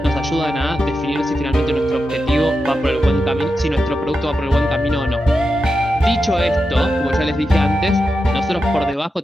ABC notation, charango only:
X:1
M:2/4
L:1/16
Q:1/4=80
K:Gm
V:1 name="Charango"
[GBdgb]2 [Bdgb] [Bdb] [GBdgb]2 [Bdgb] [Bdb] | [Gcegc']2 [cegc'] [cec'] [Gcgc']2 [cegc'] [cec'] | [GBdgb]2 [Bdgb] [Bdb] [GBdgb]2 [Bdgb] [Bdb] | [Bdf]2 [Bdf] [df] [Bdf]2 [Bdf] [df] |
[Acf]2 [Acf] [cf] [Acf]2 [Acf] [cf] | [GBdgb]2 [Bdgb] [Bdb] [GBdgb]2 [Bdgb] [Bdb] |]